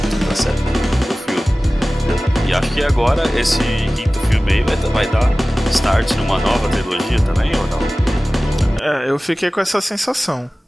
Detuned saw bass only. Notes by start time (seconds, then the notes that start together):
Already playing: D1
0.22 D1
0.39 D1
0.93 B1
1.46 D1
2.36 A1
2.45 D1
3.07 D1
3.25 D1
4.23 A1
4.32 D1
5.21 A1
5.30 D1
5.93 D1
6.11 D1
7.09 A1
7.18 D1
8.07 A1
8.16 D1